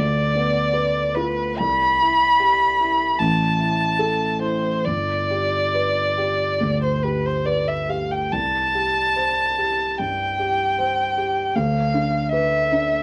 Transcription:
0, 0, Header, 1, 3, 480
1, 0, Start_track
1, 0, Key_signature, 0, "major"
1, 0, Tempo, 757576
1, 464, Tempo, 855920
1, 944, Time_signature, 4, 2, 24, 8
1, 944, Tempo, 800000
1, 2384, Tempo, 868307
1, 4784, Tempo, 834492
1, 5264, Tempo, 808625
1, 6224, Tempo, 775194
1, 7613, End_track
2, 0, Start_track
2, 0, Title_t, "Violin"
2, 0, Program_c, 0, 40
2, 0, Note_on_c, 0, 74, 54
2, 696, Note_on_c, 0, 71, 55
2, 705, Note_off_c, 0, 74, 0
2, 942, Note_on_c, 0, 83, 81
2, 951, Note_off_c, 0, 71, 0
2, 1901, Note_on_c, 0, 81, 55
2, 1910, Note_off_c, 0, 83, 0
2, 2616, Note_off_c, 0, 81, 0
2, 2623, Note_on_c, 0, 72, 49
2, 2858, Note_on_c, 0, 74, 61
2, 2867, Note_off_c, 0, 72, 0
2, 3947, Note_off_c, 0, 74, 0
2, 3952, Note_on_c, 0, 72, 43
2, 4065, Note_on_c, 0, 71, 40
2, 4074, Note_off_c, 0, 72, 0
2, 4193, Note_on_c, 0, 72, 39
2, 4201, Note_off_c, 0, 71, 0
2, 4303, Note_on_c, 0, 74, 40
2, 4311, Note_off_c, 0, 72, 0
2, 4424, Note_on_c, 0, 76, 41
2, 4432, Note_off_c, 0, 74, 0
2, 4544, Note_on_c, 0, 77, 41
2, 4552, Note_off_c, 0, 76, 0
2, 4663, Note_on_c, 0, 79, 46
2, 4671, Note_off_c, 0, 77, 0
2, 4777, Note_on_c, 0, 81, 65
2, 4786, Note_off_c, 0, 79, 0
2, 5749, Note_on_c, 0, 79, 53
2, 5758, Note_off_c, 0, 81, 0
2, 6702, Note_on_c, 0, 77, 55
2, 6711, Note_off_c, 0, 79, 0
2, 7175, Note_off_c, 0, 77, 0
2, 7179, Note_on_c, 0, 76, 58
2, 7613, Note_off_c, 0, 76, 0
2, 7613, End_track
3, 0, Start_track
3, 0, Title_t, "Grand piano"
3, 0, Program_c, 1, 0
3, 0, Control_c, 1, 64, 127
3, 0, Note_on_c, 1, 38, 36
3, 0, Note_on_c, 1, 65, 33
3, 0, Note_on_c, 1, 71, 33
3, 124, Note_off_c, 1, 65, 0
3, 222, Note_on_c, 1, 59, 33
3, 464, Note_off_c, 1, 71, 0
3, 464, Note_on_c, 1, 71, 36
3, 601, Note_off_c, 1, 59, 0
3, 707, Note_on_c, 1, 65, 36
3, 847, Note_off_c, 1, 71, 0
3, 921, Note_off_c, 1, 38, 0
3, 949, Note_off_c, 1, 65, 0
3, 951, Note_on_c, 1, 36, 39
3, 956, Control_c, 1, 64, 0
3, 1051, Control_c, 1, 64, 127
3, 1192, Note_on_c, 1, 64, 35
3, 1427, Note_on_c, 1, 67, 37
3, 1568, Note_off_c, 1, 64, 0
3, 1669, Note_on_c, 1, 64, 37
3, 1810, Note_off_c, 1, 67, 0
3, 1884, Note_off_c, 1, 36, 0
3, 1908, Note_off_c, 1, 64, 0
3, 1909, Note_on_c, 1, 33, 43
3, 1916, Control_c, 1, 64, 0
3, 2020, Control_c, 1, 64, 127
3, 2142, Note_on_c, 1, 64, 37
3, 2385, Note_on_c, 1, 69, 35
3, 2523, Note_off_c, 1, 64, 0
3, 2617, Note_on_c, 1, 64, 32
3, 2765, Note_off_c, 1, 69, 0
3, 2843, Note_off_c, 1, 33, 0
3, 2862, Note_off_c, 1, 64, 0
3, 2867, Note_on_c, 1, 31, 35
3, 2874, Control_c, 1, 64, 0
3, 2974, Control_c, 1, 64, 127
3, 3112, Note_on_c, 1, 67, 30
3, 3353, Note_on_c, 1, 71, 30
3, 3497, Note_off_c, 1, 67, 0
3, 3594, Note_on_c, 1, 67, 32
3, 3736, Note_off_c, 1, 71, 0
3, 3810, Note_off_c, 1, 31, 0
3, 3831, Note_on_c, 1, 38, 28
3, 3974, Note_off_c, 1, 67, 0
3, 4070, Note_on_c, 1, 67, 33
3, 4211, Note_off_c, 1, 38, 0
3, 4301, Note_on_c, 1, 71, 32
3, 4450, Note_off_c, 1, 67, 0
3, 4541, Note_on_c, 1, 67, 29
3, 4689, Note_off_c, 1, 71, 0
3, 4782, Note_on_c, 1, 36, 35
3, 4783, Note_off_c, 1, 67, 0
3, 4796, Control_c, 1, 64, 0
3, 4891, Control_c, 1, 64, 127
3, 5023, Note_on_c, 1, 67, 27
3, 5262, Note_on_c, 1, 72, 30
3, 5411, Note_off_c, 1, 67, 0
3, 5510, Note_on_c, 1, 67, 31
3, 5654, Note_off_c, 1, 72, 0
3, 5727, Note_off_c, 1, 36, 0
3, 5756, Note_on_c, 1, 43, 26
3, 5896, Note_off_c, 1, 67, 0
3, 5992, Note_on_c, 1, 67, 32
3, 6134, Note_off_c, 1, 43, 0
3, 6226, Note_on_c, 1, 72, 31
3, 6372, Note_off_c, 1, 67, 0
3, 6466, Note_on_c, 1, 67, 32
3, 6610, Note_off_c, 1, 72, 0
3, 6702, Note_on_c, 1, 38, 39
3, 6704, Note_off_c, 1, 67, 0
3, 6716, Control_c, 1, 64, 0
3, 6821, Control_c, 1, 64, 127
3, 6941, Note_on_c, 1, 62, 33
3, 7179, Note_on_c, 1, 71, 36
3, 7326, Note_off_c, 1, 62, 0
3, 7424, Note_on_c, 1, 62, 36
3, 7569, Note_off_c, 1, 71, 0
3, 7613, Note_off_c, 1, 38, 0
3, 7613, Note_off_c, 1, 62, 0
3, 7613, End_track
0, 0, End_of_file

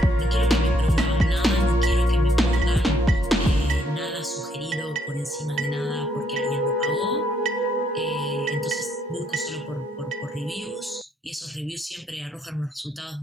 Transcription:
0, 0, Header, 1, 4, 480
1, 0, Start_track
1, 0, Tempo, 468750
1, 36, Time_signature, 4, 2, 24, 8
1, 11277, End_track
2, 0, Start_track
2, 0, Title_t, "Ambient pad"
2, 0, Program_c, 0, 92
2, 0, Note_on_c, 0, 65, 72
2, 0, Note_on_c, 0, 70, 77
2, 0, Note_on_c, 0, 73, 86
2, 3830, Note_off_c, 0, 65, 0
2, 3830, Note_off_c, 0, 73, 0
2, 3835, Note_off_c, 0, 70, 0
2, 3875, Note_on_c, 0, 68, 67
2, 3875, Note_on_c, 0, 70, 74
2, 3876, Note_on_c, 0, 71, 81
2, 10554, Note_off_c, 0, 68, 0
2, 10554, Note_off_c, 0, 70, 0
2, 10555, Note_off_c, 0, 71, 0
2, 11277, End_track
3, 0, Start_track
3, 0, Title_t, "Sub bass"
3, 0, Program_c, 1, 38
3, 25, Note_on_c, 1, 34, 99
3, 739, Note_off_c, 1, 34, 0
3, 753, Note_on_c, 1, 34, 86
3, 1944, Note_off_c, 1, 34, 0
3, 1954, Note_on_c, 1, 34, 105
3, 2664, Note_off_c, 1, 34, 0
3, 2680, Note_on_c, 1, 34, 84
3, 3142, Note_off_c, 1, 34, 0
3, 3148, Note_on_c, 1, 29, 79
3, 3631, Note_on_c, 1, 37, 91
3, 3646, Note_off_c, 1, 29, 0
3, 3859, Note_off_c, 1, 37, 0
3, 11277, End_track
4, 0, Start_track
4, 0, Title_t, "Drums"
4, 28, Note_on_c, 9, 36, 108
4, 130, Note_off_c, 9, 36, 0
4, 195, Note_on_c, 9, 82, 31
4, 298, Note_off_c, 9, 82, 0
4, 439, Note_on_c, 9, 82, 48
4, 519, Note_on_c, 9, 38, 96
4, 541, Note_off_c, 9, 82, 0
4, 621, Note_off_c, 9, 38, 0
4, 675, Note_on_c, 9, 82, 30
4, 777, Note_off_c, 9, 82, 0
4, 904, Note_on_c, 9, 36, 58
4, 918, Note_on_c, 9, 82, 52
4, 1001, Note_on_c, 9, 38, 54
4, 1001, Note_on_c, 9, 75, 51
4, 1006, Note_off_c, 9, 36, 0
4, 1021, Note_off_c, 9, 82, 0
4, 1104, Note_off_c, 9, 38, 0
4, 1104, Note_off_c, 9, 75, 0
4, 1229, Note_on_c, 9, 36, 96
4, 1239, Note_on_c, 9, 75, 53
4, 1332, Note_off_c, 9, 36, 0
4, 1342, Note_off_c, 9, 75, 0
4, 1397, Note_on_c, 9, 82, 50
4, 1479, Note_on_c, 9, 38, 98
4, 1500, Note_off_c, 9, 82, 0
4, 1582, Note_off_c, 9, 38, 0
4, 1634, Note_on_c, 9, 82, 41
4, 1737, Note_off_c, 9, 82, 0
4, 1874, Note_on_c, 9, 75, 67
4, 1874, Note_on_c, 9, 82, 53
4, 1976, Note_off_c, 9, 75, 0
4, 1976, Note_off_c, 9, 82, 0
4, 2115, Note_on_c, 9, 82, 32
4, 2217, Note_off_c, 9, 82, 0
4, 2351, Note_on_c, 9, 82, 55
4, 2440, Note_on_c, 9, 38, 99
4, 2454, Note_off_c, 9, 82, 0
4, 2542, Note_off_c, 9, 38, 0
4, 2592, Note_on_c, 9, 75, 38
4, 2592, Note_on_c, 9, 82, 31
4, 2678, Note_off_c, 9, 75, 0
4, 2678, Note_on_c, 9, 75, 36
4, 2694, Note_off_c, 9, 82, 0
4, 2781, Note_off_c, 9, 75, 0
4, 2822, Note_on_c, 9, 36, 59
4, 2832, Note_on_c, 9, 82, 56
4, 2916, Note_on_c, 9, 38, 57
4, 2925, Note_off_c, 9, 36, 0
4, 2935, Note_off_c, 9, 82, 0
4, 3018, Note_off_c, 9, 38, 0
4, 3148, Note_on_c, 9, 36, 100
4, 3157, Note_on_c, 9, 75, 54
4, 3250, Note_off_c, 9, 36, 0
4, 3260, Note_off_c, 9, 75, 0
4, 3312, Note_on_c, 9, 82, 53
4, 3391, Note_on_c, 9, 38, 103
4, 3414, Note_off_c, 9, 82, 0
4, 3493, Note_off_c, 9, 38, 0
4, 3542, Note_on_c, 9, 36, 101
4, 3549, Note_on_c, 9, 82, 44
4, 3644, Note_off_c, 9, 36, 0
4, 3651, Note_off_c, 9, 82, 0
4, 3787, Note_on_c, 9, 75, 66
4, 3787, Note_on_c, 9, 82, 55
4, 3889, Note_off_c, 9, 75, 0
4, 3889, Note_off_c, 9, 82, 0
4, 4832, Note_on_c, 9, 75, 47
4, 4934, Note_off_c, 9, 75, 0
4, 5076, Note_on_c, 9, 75, 49
4, 5178, Note_off_c, 9, 75, 0
4, 5710, Note_on_c, 9, 75, 57
4, 5813, Note_off_c, 9, 75, 0
4, 6514, Note_on_c, 9, 75, 34
4, 6616, Note_off_c, 9, 75, 0
4, 6994, Note_on_c, 9, 75, 47
4, 7096, Note_off_c, 9, 75, 0
4, 7635, Note_on_c, 9, 75, 61
4, 7738, Note_off_c, 9, 75, 0
4, 8676, Note_on_c, 9, 75, 45
4, 8778, Note_off_c, 9, 75, 0
4, 8920, Note_on_c, 9, 75, 47
4, 9022, Note_off_c, 9, 75, 0
4, 9557, Note_on_c, 9, 75, 56
4, 9660, Note_off_c, 9, 75, 0
4, 10355, Note_on_c, 9, 75, 30
4, 10458, Note_off_c, 9, 75, 0
4, 11277, End_track
0, 0, End_of_file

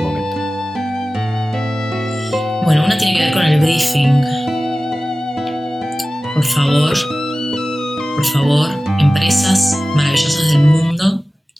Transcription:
0, 0, Header, 1, 3, 480
1, 0, Start_track
1, 0, Tempo, 785340
1, 1181, Tempo, 826446
1, 1661, Tempo, 872093
1, 2140, Time_signature, 12, 3, 24, 8
1, 5021, Tempo, 834492
1, 6197, End_track
2, 0, Start_track
2, 0, Title_t, "Violin"
2, 0, Program_c, 0, 40
2, 0, Note_on_c, 0, 81, 58
2, 463, Note_on_c, 0, 79, 59
2, 472, Note_off_c, 0, 81, 0
2, 700, Note_on_c, 0, 78, 57
2, 709, Note_off_c, 0, 79, 0
2, 938, Note_on_c, 0, 76, 59
2, 947, Note_off_c, 0, 78, 0
2, 1411, Note_off_c, 0, 76, 0
2, 1415, Note_on_c, 0, 78, 56
2, 1908, Note_on_c, 0, 79, 48
2, 1916, Note_off_c, 0, 78, 0
2, 2145, Note_on_c, 0, 78, 53
2, 2153, Note_off_c, 0, 79, 0
2, 3346, Note_on_c, 0, 79, 48
2, 3354, Note_off_c, 0, 78, 0
2, 3466, Note_on_c, 0, 81, 45
2, 3475, Note_off_c, 0, 79, 0
2, 3581, Note_off_c, 0, 81, 0
2, 3585, Note_on_c, 0, 83, 50
2, 3697, Note_off_c, 0, 83, 0
2, 3700, Note_on_c, 0, 84, 41
2, 3813, Note_on_c, 0, 88, 43
2, 3822, Note_off_c, 0, 84, 0
2, 3945, Note_on_c, 0, 87, 45
2, 3953, Note_off_c, 0, 88, 0
2, 4055, Note_on_c, 0, 88, 48
2, 4063, Note_off_c, 0, 87, 0
2, 4183, Note_on_c, 0, 90, 43
2, 4191, Note_off_c, 0, 88, 0
2, 4307, Note_on_c, 0, 88, 49
2, 4315, Note_off_c, 0, 90, 0
2, 4423, Note_on_c, 0, 87, 43
2, 4431, Note_off_c, 0, 88, 0
2, 4545, Note_on_c, 0, 84, 49
2, 4553, Note_off_c, 0, 87, 0
2, 4672, Note_on_c, 0, 83, 45
2, 4680, Note_off_c, 0, 84, 0
2, 4796, Note_on_c, 0, 81, 39
2, 4804, Note_off_c, 0, 83, 0
2, 5033, Note_on_c, 0, 79, 44
2, 5041, Note_off_c, 0, 81, 0
2, 5522, Note_on_c, 0, 84, 52
2, 5530, Note_off_c, 0, 79, 0
2, 5754, Note_on_c, 0, 83, 41
2, 5763, Note_off_c, 0, 84, 0
2, 6197, Note_off_c, 0, 83, 0
2, 6197, End_track
3, 0, Start_track
3, 0, Title_t, "Nylon-string guitar"
3, 0, Program_c, 1, 24
3, 0, Note_on_c, 1, 43, 53
3, 0, Note_on_c, 1, 62, 39
3, 0, Note_on_c, 1, 71, 47
3, 122, Note_off_c, 1, 62, 0
3, 219, Note_on_c, 1, 62, 39
3, 364, Note_off_c, 1, 71, 0
3, 459, Note_on_c, 1, 59, 39
3, 608, Note_off_c, 1, 62, 0
3, 677, Note_off_c, 1, 43, 0
3, 700, Note_on_c, 1, 45, 52
3, 702, Note_off_c, 1, 59, 0
3, 933, Note_on_c, 1, 60, 36
3, 1171, Note_on_c, 1, 66, 38
3, 1317, Note_off_c, 1, 60, 0
3, 1410, Note_on_c, 1, 72, 38
3, 1557, Note_off_c, 1, 66, 0
3, 1650, Note_on_c, 1, 66, 37
3, 1802, Note_off_c, 1, 72, 0
3, 1893, Note_on_c, 1, 60, 36
3, 2040, Note_off_c, 1, 66, 0
3, 2116, Note_off_c, 1, 45, 0
3, 2130, Note_on_c, 1, 47, 46
3, 2136, Note_off_c, 1, 60, 0
3, 2366, Note_on_c, 1, 59, 33
3, 2604, Note_on_c, 1, 64, 34
3, 2755, Note_off_c, 1, 59, 0
3, 2851, Note_on_c, 1, 71, 37
3, 2999, Note_off_c, 1, 64, 0
3, 3098, Note_on_c, 1, 64, 33
3, 3246, Note_off_c, 1, 71, 0
3, 3342, Note_on_c, 1, 59, 30
3, 3489, Note_off_c, 1, 64, 0
3, 3560, Note_off_c, 1, 47, 0
3, 3577, Note_on_c, 1, 47, 41
3, 3584, Note_off_c, 1, 59, 0
3, 3819, Note_on_c, 1, 59, 30
3, 4051, Note_on_c, 1, 63, 34
3, 4195, Note_off_c, 1, 59, 0
3, 4287, Note_on_c, 1, 71, 36
3, 4438, Note_off_c, 1, 63, 0
3, 4530, Note_on_c, 1, 63, 33
3, 4682, Note_off_c, 1, 71, 0
3, 4776, Note_on_c, 1, 59, 33
3, 4922, Note_off_c, 1, 63, 0
3, 4993, Note_off_c, 1, 47, 0
3, 5017, Note_off_c, 1, 59, 0
3, 5018, Note_on_c, 1, 43, 49
3, 5266, Note_on_c, 1, 59, 33
3, 5513, Note_on_c, 1, 64, 33
3, 5658, Note_off_c, 1, 59, 0
3, 5754, Note_on_c, 1, 71, 37
3, 5896, Note_off_c, 1, 64, 0
3, 5988, Note_on_c, 1, 64, 36
3, 6126, Note_off_c, 1, 71, 0
3, 6197, Note_off_c, 1, 43, 0
3, 6197, Note_off_c, 1, 64, 0
3, 6197, End_track
0, 0, End_of_file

